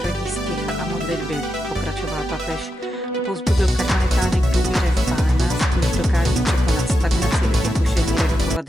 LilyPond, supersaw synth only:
\new Staff \with { instrumentName = "Supersaw synth" } { \time 4/4 \key b \minor \tempo 4 = 140 d''16 g'16 g'16 d''16 g'16 g'16 e''16 g'16 g'16 e''16 g'16 g'16 fis''16 g'16 e''16 g'16 | d''16 g'16 g'16 d''16 g'16 g'16 e''16 g'16 r2 | <b' d''>16 fis'16 fis'16 <b' d''>16 fis'16 fis'16 <cis'' e''>16 fis'16 fis'16 <cis'' e''>16 fis'16 fis'16 <d'' fis''>16 fis'16 <cis'' e''>16 fis'16 | <d' b'>16 b16 b16 <d' b'>16 b16 b16 <a' cis''>16 b16 b16 <a' cis''>16 b16 b16 <b' d''>16 b16 <a' cis''>16 b16 |
<a' cis''>16 e'16 e'16 <a' cis''>16 e'16 e'16 <a' cis''>16 e'16 e'16 <a' cis''>16 e'16 e'16 <cis'' e''>16 e'16 <b' d''>16 e'16 | }